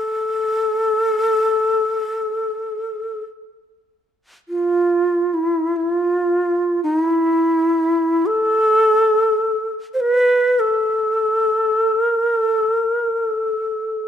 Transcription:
Already playing: A4
4.49 F4
5.34 E4
5.76 E4
5.89 F4
6.83 D#4
7.00 E4
8.26 A4
9.94 C5
10.00 B4
10.60 A4
12.01 A#4
12.40 A4
12.80 A#4
13.20 A4

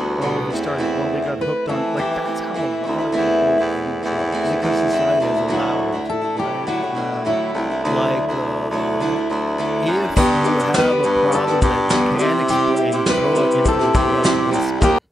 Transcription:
Already playing: D2 E3 G3 B3 F#4
0.21 E2 B2 E3 G3 B3 F#4
0.50 E2 E3 A3 C4 E4
0.65 A3 C4 E4
0.78 E3 A3 C4 E4
1.22 A3 C4 E4
1.41 B4
1.67 E3 A3 C4 E4 A4
1.97 E3 A3 C4 E4 G4
2.12 A3 C4 E4
2.26 E3 A3 C4 E4
2.54 E3 A3 C4 E4
2.58 E4
2.84 D2 E3 A3 C4 E4
2.98 A3 C4 E4
3.12 E3 A3 C4 E4
3.17 E2
3.58 E2 A3 C4 E4
4.03 E2 E3 A3 C4 E4
4.17 A3 C4 E4
4.32 E3 A3 C4 E4
4.47 A3 C4 E4
4.62 E2 E3 A3 C4 E4
4.91 E3 A3 C4 E4
5.20 D2 F#3 A3 D4 E4
5.34 A3 D4 E4
5.48 D3 F#3 A3 D4 E4
5.54 F#4
5.92 A3 D4 E4
6.10 A4
6.21 A3 D4 E4
6.37 A2 F#3 A3 D4 E4 G4
6.67 D3 F#3 A3 D4 E4 F#4
6.81 A3 D4 E4
6.95 F#3 A3 D4 E4
7.25 D3 F#3 A3 D4 E4
7.53 C2 F#3 A3 D4
7.58 E4
7.70 A3 D4 E4
7.83 D2 D3 F#3 A3 D4 E4
8.28 D2 A3 D4 E4
8.70 D2 F#3 A3 D4 E4
9.00 D3 F#3 A3 D4 E4
9.16 A3 D4 E4
9.30 D2 F#3 A3 D4 E4
9.58 D3 F#3 A3 D4 E4
9.87 F#2 F#3 A3 D4 E4
10.02 A3 D4 E4
10.15 G2 D3 G3 B3 D4 G4 D5, kick, crash
10.20 G4
10.44 G3 B3 D4 G4 D5, shaker
10.59 G3 B3 D4 G4, shaker
10.74 G2 D3 G3 B3 D4 G4, snare, shaker
10.78 B4
10.89 G3 B3 D4 G4
11.04 G2 G3 B3 D4 G4, shaker
11.31 B3 G4 A4 D5, shaker
11.47 G3 B3 D4 G4, snare
11.61 G2 G3 B3 D4 G4, kick, shaker
11.90 G2 D3 G3 B3 D4 G4, snare, shaker
12.19 C3 G3 C4 E4 G4 E5, shaker
12.48 C3 G3 C4 E4 G4, shaker
12.77 C4 G4 E5, shaker
12.92 C3 C4 E4 G4, shaker
13.06 C3 G3 C4 E4 G4 B4, snare, shaker
13.35 G3 C4 E4 G4, shaker
13.51 shaker
13.64 C4 G4 C5, kick, shaker
13.68 A4
13.79 C4 E4 G4, snare
13.93 C3 G3 C4 E4 G4, kick, shaker
13.99 G4
14.23 C3 G3 C4 E4 G4, snare, shaker
14.51 C2 G3 C4 E4 G4, shaker
14.79 D#2 D#3 F3 A#3 D#4 F4 G4 F5, kick, shaker
14.84 G4

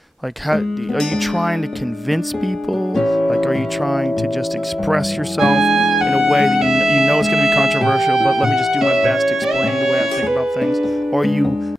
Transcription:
0.51 E2 G#3
0.89 B3
1.00 D4
1.11 E2 G#3
1.73 E2
2.11 D4
2.33 E2 G#4
2.73 D4
2.94 A2 E3 C#4 E4 G4
3.33 E4
3.55 A2 C#4
4.16 A2
4.57 E4
4.78 G2
5.18 F#2
5.39 E2 E3 G#3 D4 G#5
5.44 G#4
5.79 D4
6.01 E2 F#5
6.39 G#3
6.61 E2 E5
6.98 G#4
7.19 E2 G#3 E5
7.58 G#4
7.81 A2 G4 G5
8.20 E4
8.42 A2 F#5
8.81 C#4 E5
9.03 A2 C#5
9.42 G4 E5
9.63 A2 C#4
9.67 C#5
10.00 E4
10.11 G4
10.22 E2 G#4
10.27 B4
10.61 D4
10.84 E2
11.23 G#3
11.45 E2

